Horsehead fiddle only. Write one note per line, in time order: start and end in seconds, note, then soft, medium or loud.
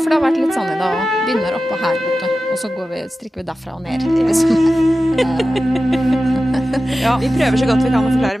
0.08 0.51 E4 medium
0.49 0.94 G4 medium
0.92 1.38 A4 medium
1.36 3.02 C5 medium
3.86 4.07 C4 medium
4.05 5.14 E4 medium
5.12 6.99 C4 medium
7.00 8.29 C4 medium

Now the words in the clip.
for det har vært litt sånn i dag òg. Begynner oppå her, vet du. Og så går vi, strikker vi derfra og ned. Ja. Liksom. Ja. Vi prøver så godt vi kan å forklare,